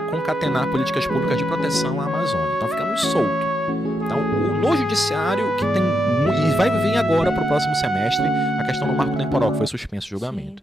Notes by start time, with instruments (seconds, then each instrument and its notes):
Already playing: fm electric piano E3 G#3 C#4 G#4, flugelhorn G#4
0.13 flugelhorn B4
0.45 fm electric piano E3 G#3 C#4 F#4
0.77 flugelhorn C#5
1.09 fm electric piano E3 G#3 C#4 G#4, flugelhorn B4
1.26 fm electric piano E3 G#3 C#4 B4
1.58 fm electric piano E3 G#3 C#4 G#4
1.74 fm electric piano E3 A3 C#4 F#4
2.06 flugelhorn C#5
2.72 flugelhorn E5
3.03 fm electric piano E3 A3 C#4 F#4, flugelhorn C#5
3.68 fm electric piano E3 A3 C#4 F#4
3.84 fm electric piano E3 A3 C#4 G#4
4.01 flugelhorn G#4
4.16 fm electric piano E3 A3 C#4 A4
4.32 fm electric piano G#2 E3 G#3 B3 G#4
4.65 flugelhorn G#4
5.30 flugelhorn B4
5.61 fm electric piano G#2 E3 G#3 B3 G#4, flugelhorn D5
6.25 fm electric piano G#2 E3 G#3 B3 F#4, flugelhorn E5
6.41 fm electric piano G#2 E3 G#3 B3 G#4
6.74 fm electric piano G#2 E3 G#3 B3 G#4
7.22 fm electric piano D3 A3 C#4 F#4, flugelhorn F#5
8.18 fm electric piano D3 A3 C#4 F#4
8.84 fm electric piano D3 A3 C#4 F#4 G#5
8.99 fm electric piano D3 A3 C#4 F#4 F#5
9.16 fm electric piano E5
9.31 fm electric piano D3 A3 C#4 F#4
9.49 fm electric piano D5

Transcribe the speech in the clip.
concatenar políticas públicas de proteção à Amazônia. Então, fica muito solto. Então, o, no judiciário, o que tem. E vai vir agora para o próximo semestre a questão do marco temporal, que foi suspenso o julgamento.